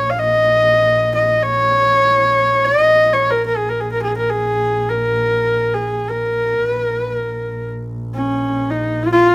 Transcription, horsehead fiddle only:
0.00 0.12 C#5 medium
0.10 0.20 F5 medium
0.19 1.14 D#5 medium
1.15 1.45 D#5 medium
1.43 2.66 C#5 loud
2.65 3.15 D#5 loud
3.13 3.32 C#5 medium
3.31 3.46 A#4 medium
3.46 3.58 A#4 medium
3.57 3.71 G#4 medium
3.69 3.82 A#4 medium
3.80 3.92 G#4 medium
3.92 4.02 A#4 medium
4.03 4.16 G#4 medium
4.17 4.31 A#4 medium
4.30 4.91 G#4 medium
4.89 5.76 A#4 medium
5.74 6.10 G#4 medium
6.09 6.67 A#4 medium
6.67 6.82 B4 medium
6.82 6.99 A#4 medium
6.99 7.15 B4 medium
7.15 7.71 A#4 medium
8.15 8.72 C#4 medium
8.70 9.04 D#4 medium
9.03 9.12 F4 medium
9.12 9.35 F4 medium

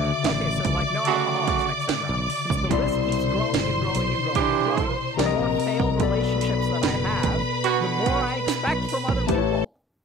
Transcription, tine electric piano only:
0.00 2.66 C#3 medium
0.00 2.66 D3 medium
0.00 2.67 F#4 medium
0.00 2.71 E5 medium
2.69 5.14 B2 medium
2.69 5.13 C3 medium
2.69 5.15 E4 medium
2.73 5.15 D5 medium
5.17 6.00 C3 medium
5.17 6.00 C4 medium
5.17 6.01 A#4 medium
5.17 5.25 D5 medium
5.26 6.04 D#5 medium
5.98 9.24 B2 medium
5.98 9.25 B3 medium
5.98 9.26 A4 medium
6.03 9.26 D5 medium
9.27 9.65 A3 medium
9.27 9.65 G4 medium
9.27 9.65 B4 medium
9.32 9.37 C5 medium
9.38 9.65 C#5 medium

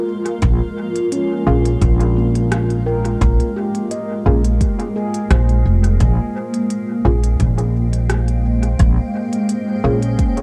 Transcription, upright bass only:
0.42 0.58 A#1 medium
1.47 1.78 A#1 medium
1.82 3.18 A#1 medium
3.21 3.37 A#1 loud
4.26 4.57 A#1 medium
5.31 5.61 A#1 loud
5.65 5.96 F1 medium
6.00 6.17 A#1 medium
7.05 7.36 A#1 medium
7.40 8.76 A#1 medium
8.79 8.96 A#1 medium
9.84 10.15 A#1 medium

